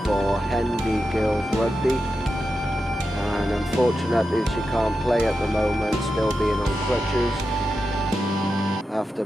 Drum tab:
CC |------|------|------|x-----|
RD |x-x-xx|x-x-x-|x-x-xx|--x-x-|
SD |----o-|----o-|----o-|----o-|
BD |o-----|o-----|o-----|o-----|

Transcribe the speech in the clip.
for Hendy Girls Rugby, and unfortunately, she can't play at the moment, still being on crutches after